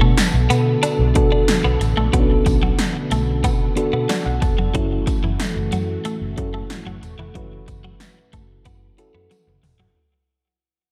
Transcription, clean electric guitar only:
0.01 A3
0.50 B3
0.83 D4
1.16 muted clean electric guitar stroke
1.32 D4
1.64 B3
1.81 muted clean electric guitar stroke
1.97 A3
2.13 B3
2.46 muted clean electric guitar stroke
2.63 F#3
3.12 A3
3.44 B3
3.77 muted clean electric guitar stroke
3.93 B3
4.10 F#3
4.42 muted clean electric guitar stroke
4.58 F#3
4.75 F#3
5.07 muted clean electric guitar stroke
5.24 E3
5.73 F#3
6.05 A3
6.38 muted clean electric guitar stroke
6.54 A3
6.87 F#3
7.03 muted clean electric guitar stroke
7.19 E3
7.35 F#3
7.68 muted clean electric guitar stroke
7.84 F#3
8.33 A3
8.66 B3
8.99 muted clean electric guitar stroke
9.15 B3
9.31 F#3
9.63 muted clean electric guitar stroke
9.80 F#3

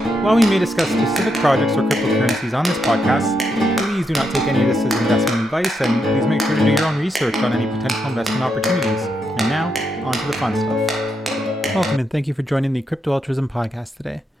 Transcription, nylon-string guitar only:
0.04 A#2 D3 A#3 D4 F4
0.42 A#3 D4 F4
0.78 muted nylon-string guitar stroke
0.84 D3 A#3 D4 F4
0.89 D3 A#3 D4 F4
0.93 D3 A#3 D4 F4
0.97 A#2 D3 A#3 D4 F4
1.16 D3 A#3 D4 F4
1.34 A#3 D4 F4
1.54 A2 E3 A3 C#4 E4
1.73 A3 C#4 E4
1.96 E3 A3 C#4 E4
2.00 E3 A3 C#4 E4
2.05 E3 A3 C#4 E4
2.09 A2 E3 A3 C#4 E4
2.28 muted nylon-string guitar stroke
2.66 E3 A3 C#4 E4
2.85 A3 C#4 E4
3.03 G2 D3 G3 A#3 D4 G4
3.22 G3 A#3 D4 G4
3.51 D3 G3 A#3 D4 G4
3.55 D3 G3 A#3 D4 G4
3.60 G2 D3 G3 A#3 D4 G4
3.78 muted nylon-string guitar stroke
4.16 G3 A#3 D4 G4
4.35 G3 A#3 D4 G4
4.53 A2 E3 A3 C#4 E4
4.72 A3 C#4 E4
4.91 A3 C#4 E4
5.00 E3 A3 C#4 E4
5.04 E3 A3 C#4 E4
5.08 A2 E3 A3 C#4 E4
5.27 muted nylon-string guitar stroke
5.83 A3 C#4 E4
6.02 A2 E3 A3 C#4 E4
6.20 A3 C#4 E4
6.40 A3 C#4 E4
6.50 E3 A3 C#4 E4
6.54 E3 A3 C#4 E4
6.59 A2 E3 A3 C#4 E4
7.32 A3 C#4 E4
7.52 A2 A3 C#4 E4
7.70 A3 G4
7.89 A4
8.09 A#4
8.27 A3 A4
8.46 C#5
8.63 A#2 C#5
8.83 A2 A4
9.01 G2 A#4
9.22 D3 A4
9.41 G4
9.60 F4
9.76 D3
9.96 A#3
10.14 F2
10.32 G2
10.50 A2 A4
10.69 C#4 C#5
10.90 D5
11.08 E5
11.27 C#4 C#5 D5
11.38 C#5
11.46 E5
11.64 G2 E5
11.83 A2 C#5

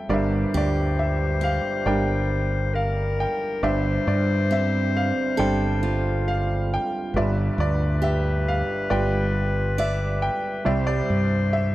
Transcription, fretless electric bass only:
0.09 G1
0.54 D2
1.86 G1
3.63 G1
4.07 G2
5.39 G1
7.14 G1
7.58 D2
8.91 G1
10.66 C2
11.10 G2

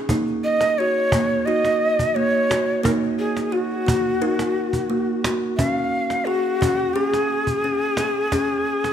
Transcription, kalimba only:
Already playing: G#4
0.10 A#3 D#4
0.80 F#4
1.14 A#3
1.47 D#4 F#4
2.16 A#3
2.50 F#4
2.83 A#3 D#4
3.52 F#4
3.87 A#3
4.22 D#4 A#4
4.90 A#3
5.25 F#4
5.59 C#4
6.27 G#4
6.61 C#4
6.96 C#4 G#4
7.64 C#4
7.98 G#4
8.32 C#4

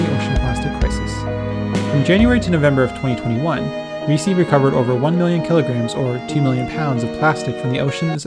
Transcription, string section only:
Already playing: D#3 G#3 B3 G#4
0.82 B4
2.63 D#3 A#3 B3 G#4
6.29 F#3 F#4
8.10 G#4

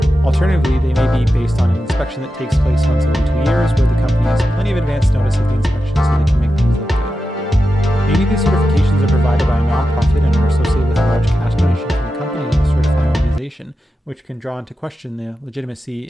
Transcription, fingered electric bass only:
0.02 D2
0.96 A1
1.59 F2
2.52 D2
3.46 A1
3.77 A1
4.08 A1
5.02 G1
5.96 D2
6.58 A#1
7.52 G1
8.46 D2
8.77 G2
9.08 D2
10.02 D2
10.96 A1
11.58 F2
12.52 D2

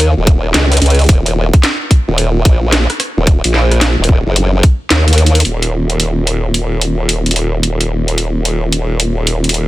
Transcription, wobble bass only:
Already playing: D#2
0.17 D#1
0.54 C#2
0.82 C#2
1.09 D#1
2.08 D#1
2.45 A#1
3.17 D#1
3.45 A#1
3.99 D#1
4.09 D#1
4.26 F#1
4.91 D#2
5.45 D#1

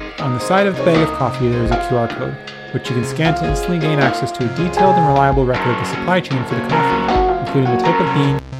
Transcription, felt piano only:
0.20 D#4 D#5
0.78 C#4 C#5
0.96 D#4 D#5
1.71 F4 F5
3.26 F4 F5
3.85 D#4 D#5
4.03 F4 F5
4.76 G#4 G#5
6.72 A#4 A#5
7.08 F#4 F#5
7.28 F4 F5
7.65 F#4 F#5
7.84 A#4 A#5

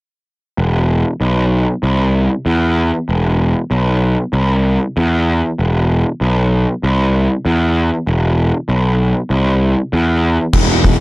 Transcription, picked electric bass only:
0.58 E1
1.21 B1
1.83 C2
2.46 E2
3.09 E1
3.71 B1
4.33 C2
4.97 E2
5.59 E1
6.21 B1
6.83 C2
7.45 E2
8.07 E1
8.69 B1
9.30 C2
9.93 E2
10.54 E1

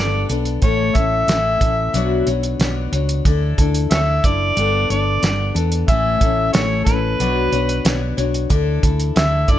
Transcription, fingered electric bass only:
Already playing: G1
0.29 B1
0.63 A1
0.95 A1
1.28 A1
1.61 A1
1.94 B1
2.27 B1
2.59 B1
2.92 C#2
3.25 D2
3.58 D2
3.91 D2
4.23 F#1
4.57 G1
4.90 G1
5.23 G1
5.55 E2
5.88 A1
6.21 A1
6.55 A1
6.86 A1
7.20 B1
7.52 B1
7.85 B1
8.18 B1
8.50 D2
8.83 D2
9.16 D2
9.48 F#1

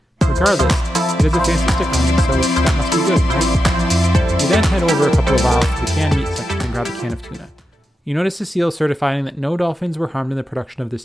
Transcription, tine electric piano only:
4.15 C5
5.02 A#4
5.27 C5
5.52 A#4
6.12 A4
6.50 G4
6.74 G4
6.99 F4
7.34 F4

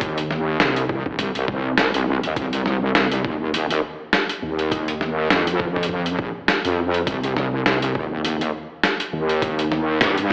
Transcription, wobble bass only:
Already playing: D#2
0.60 C2
1.06 A#1
1.19 C2
1.35 C2
1.48 C2
1.78 C2
2.23 D#2
2.36 C2
2.95 C2
3.25 D#2
4.42 D#2
5.31 F2
6.19 A#1
6.65 F2
7.07 C2
7.66 C2
7.95 D#2
9.13 D#2
10.01 G2

